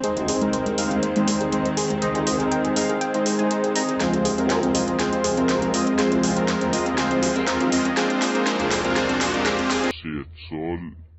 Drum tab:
HH |xxoxxxoxxxoxxxox|xxoxxxoxxxoxxxox|xxoxxxoxxxoxxxox|xxoxxxoxxxoxxxox|
SD |----------------|----------------|o---o---o---o---|o---o---o---o---|

HH |xxoxxxoxxxoxxxox|
SD |o-o-o-o-o-o-o-o-|